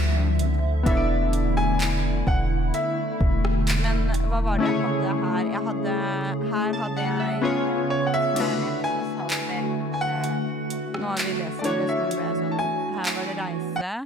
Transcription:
0.00 0.41 D2 loud
0.00 4.57 D3 medium
0.00 0.83 F3 medium
0.00 0.81 A3 medium
0.00 0.82 D4 medium
0.00 0.83 E4 medium
0.00 0.84 F4 medium
0.00 0.88 D5 medium
0.00 0.83 E5 medium
0.39 0.65 C#2 loud
0.39 closed hi-hat medium
0.63 0.85 D2 loud
0.83 2.23 E1 loud
0.83 7.38 A3 medium
0.83 4.56 B3 medium
0.83 4.57 D4 medium
0.83 4.57 E4 medium
0.83 4.58 E4 medium
0.83 1.53 E5 medium
0.83 kick loud
0.83 closed hi-hat medium
0.89 4.59 A4 medium
0.89 0.95 C#5 medium
0.97 4.63 D5 medium
1.33 closed hi-hat medium
1.57 2.29 G#5 loud
1.57 cross-stick medium
1.80 clap loud
1.80 closed hi-hat medium
2.27 2.72 E1 loud
2.27 2.38 F#5 medium
2.27 kick medium
2.74 4.11 E5 medium
2.74 closed hi-hat medium
3.21 4.57 E1 loud
3.21 kick medium
3.45 cross-stick loud
3.67 clap loud
3.67 closed hi-hat medium
4.14 closed hi-hat medium
4.58 7.40 C#3 medium
4.58 7.37 A3 medium
4.58 7.38 C#4 medium
4.58 7.39 E4 medium
4.58 7.39 G#4 medium
4.64 7.40 G#4 medium
4.64 7.41 C#5 medium
6.73 6.95 A5 medium
6.97 7.18 F#5 medium
7.20 7.64 E5 medium
7.42 8.35 C#3 medium
7.42 8.36 B3 medium
7.42 8.35 B3 medium
7.42 8.36 C#4 medium
7.42 8.35 F4 medium
7.42 8.37 F4 medium
7.42 8.37 G#4 medium
7.42 8.38 C#5 medium
7.90 8.05 C#5 medium
8.07 8.13 F#5 medium
8.14 8.86 E5 loud
8.33 11.61 D3 medium
8.33 8.41 G#3 medium
8.33 11.61 A3 medium
8.33 11.60 D4 medium
8.33 11.61 E4 medium
8.33 13.81 F#4 medium
8.33 closed hi-hat medium
8.33 crash medium
8.39 11.60 A3 medium
8.39 11.62 F#4 medium
8.39 11.63 B4 medium
8.84 9.90 G#5 loud
9.30 clap loud
9.30 closed hi-hat medium
9.94 10.01 G#5 medium
10.01 11.64 F#5 loud
10.24 closed hi-hat medium
10.70 closed hi-hat medium
10.94 cross-stick loud
11.17 clap loud
11.17 closed hi-hat medium
11.59 13.81 A3 medium
11.59 11.65 D5 medium
11.63 13.81 E3 medium
11.63 13.81 D4 medium
11.63 13.81 E4 medium
11.63 13.81 F#4 medium
11.63 13.50 C#5 medium
11.63 11.89 C#5 medium
11.63 closed hi-hat medium
11.69 13.81 C#5 medium
11.89 12.48 E5 medium
12.11 closed hi-hat medium
12.51 12.58 A5 medium
12.59 13.79 G#5 loud
13.05 clap loud
13.05 closed hi-hat medium
13.53 13.81 B3 medium
13.76 13.81 F#5 loud

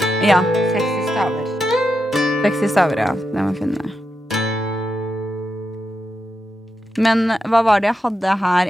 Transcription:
0.00 2.14 A2 soft
0.00 2.21 A4 medium
0.28 2.42 E3 soft
0.54 2.69 A3 soft
0.79 2.95 C4 soft
1.07 3.23 E4 soft
1.60 3.59 C5 medium
2.13 4.32 D3 soft
2.13 4.29 D5 medium
4.31 7.75 A2 soft
4.31 7.73 A4 medium

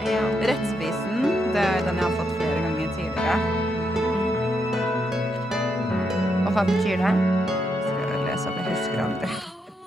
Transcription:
0.00 7.44 E6 medium
0.05 0.60 C#2 loud
0.05 1.19 C#3 medium
0.05 0.80 A3 medium
0.05 0.80 C#4 medium
0.05 0.80 E4 medium
0.05 0.44 A4 medium
0.05 0.81 A4 medium
0.05 3.14 C#5 medium
0.05 5.87 E5 medium
0.45 1.25 A4 medium
0.64 1.19 C#2 medium
0.83 1.21 A3 medium
0.83 1.21 C#4 medium
0.83 1.21 E4 medium
0.83 1.21 A4 medium
1.22 2.36 E2 medium
1.22 1.60 A3 medium
1.22 1.60 C#4 medium
1.22 1.60 E4 medium
1.22 1.63 F#4 medium
1.22 1.60 A4 medium
1.61 2.35 A3 medium
1.61 2.36 C#4 medium
1.61 2.36 E4 medium
1.61 2.01 G#4 medium
1.61 2.36 C#5 medium
2.02 2.39 A4 medium
2.39 2.76 E2 medium
2.39 3.13 A3 medium
2.39 3.13 C#4 medium
2.39 3.14 E4 medium
2.39 2.94 A4 medium
2.39 3.14 A4 medium
2.79 3.15 D2 medium
3.16 3.71 E2 loud
3.16 4.30 B2 medium
3.16 3.91 A3 loud
3.16 3.91 B3 loud
3.16 3.91 E4 medium
3.16 3.91 A4 loud
3.16 5.89 B4 medium
3.75 4.30 E2 medium
3.94 4.32 A3 medium
3.94 4.32 B3 medium
3.94 4.32 E4 medium
3.94 4.32 A4 medium
3.94 4.72 A4 medium
4.34 5.48 B2 medium
4.34 4.71 A3 medium
4.34 4.71 B3 medium
4.34 4.72 E4 medium
4.34 4.72 A4 medium
4.72 5.47 A3 medium
4.72 5.48 B3 medium
4.72 5.48 E4 medium
4.72 4.83 B4 medium
4.72 5.48 B4 medium
5.12 5.51 C#5 loud
5.50 5.91 B2 medium
5.50 5.88 A3 medium
5.50 5.90 B3 medium
5.50 5.89 E4 medium
5.50 5.91 G#4 medium
5.50 6.10 D5 loud
5.90 6.84 F#2 medium
5.90 7.04 C#3 medium
5.90 7.02 A3 medium
5.90 7.02 C#4 medium
5.90 7.02 E4 medium
5.90 7.03 F#4 medium
5.90 9.41 C#5 medium
5.90 9.41 F#5 medium
6.10 6.68 B4 medium
6.68 7.47 A4 medium
6.88 7.44 F#2 medium
7.07 7.44 A3 medium
7.07 7.45 C#4 medium
7.07 7.45 E4 medium
7.07 7.46 F#4 medium
7.46 8.62 C#3 medium
7.46 7.84 A3 medium
7.46 7.85 C#4 medium
7.46 7.85 E4 medium
7.46 7.85 G#4 medium
7.46 8.63 C#5 medium
7.46 9.41 F#6 medium
7.86 8.62 A3 medium
7.86 8.62 C#4 medium
7.86 8.63 E4 medium
7.86 8.63 A4 medium
8.65 9.06 C#3 medium
8.65 9.41 A3 medium
8.65 9.41 C#4 medium
8.65 9.41 E4 medium
8.65 9.41 F#4 medium
9.06 9.41 C#2 medium

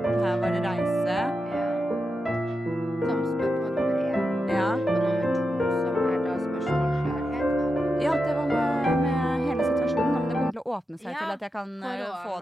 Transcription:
0.00 0.10 A3 soft
0.00 0.10 F4 soft
0.00 0.10 E5 soft
0.00 0.10 F5 medium
0.04 2.24 A#2 soft
0.04 0.43 D5 medium
0.43 1.04 F3 soft
0.43 0.80 E5 medium
0.78 1.40 D4 soft
0.78 1.17 D5 medium
1.15 1.77 F4 soft
1.15 1.54 G5 medium
1.52 2.13 D4 soft
1.52 2.27 F5 soft
1.90 2.28 A#3 soft
2.25 4.47 A#2 soft
2.25 3.03 E5 medium
2.66 3.27 E3 soft
3.02 3.64 C4 soft
3.02 3.41 A#4 medium
3.39 4.01 G4 soft
3.39 3.78 C5 medium
3.77 4.38 C4 soft
3.77 4.15 D5 medium
4.13 4.52 G3 soft
4.13 4.51 E5 medium
4.49 6.65 A2 soft
4.49 4.87 C5 medium
4.87 5.47 F3 soft
4.87 5.24 D5 medium
5.22 5.82 C4 soft
5.22 5.60 C5 medium
5.60 6.20 F4 soft
5.60 5.97 A#4 medium
5.95 6.55 C4 soft
5.95 6.32 A4 medium
6.33 6.70 A3 soft
6.67 8.83 D2 medium
6.67 7.40 F5 medium
7.05 7.63 D3 soft
7.39 8.00 D4 soft
7.39 7.77 C5 medium
7.76 8.36 F4 soft
7.76 8.14 D5 soft
8.12 8.73 D4 soft
8.12 8.50 E5 medium
8.50 8.88 A#3 soft
8.50 8.87 F5 medium
8.84 10.51 E2 soft
8.84 9.59 G5 medium
9.23 9.83 E3 soft
9.59 10.21 C4 soft
9.59 9.97 D5 medium
9.97 10.51 A#3 soft
9.97 10.35 A5 medium
10.35 10.51 C4 soft
10.35 10.51 G5 medium

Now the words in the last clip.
Her var det reise. Ja. Som på nummer én. Ja. På nummer to, som er da spørsmål klarhet, hva hadde du da? Ja, det var med, med hele situasjonen. Om det kommer til å åpne seg Ja, til at jeg kan eh, korona få